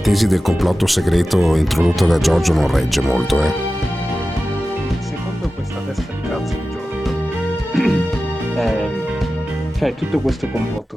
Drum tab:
CC |----------------|x---------------|----------------|----------------|
HH |xxox-xoxxxox----|--o-x-o-x-o-x-o-|x-o-x-o-x-o-x-o-|x-o-x-o-x-o-x-o-|
SD |----o-------oooo|----o----o--o---|----o-------o---|----o----o--o---|
BD |o---o---o---o---|o---o---o---o---|o---o---o---o---|o---o---o---o---|

CC |----------------|
HH |x-o-x-o-x-o-x-o-|
SD |----o----o--o---|
BD |o---o---o---o---|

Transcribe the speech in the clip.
tesi del complotto segreto introdotta da Giorgio non regge molto, eh. Quindi, secondo questa testa di cazzo di Giorgio, ehm, c'è tutto questo complotto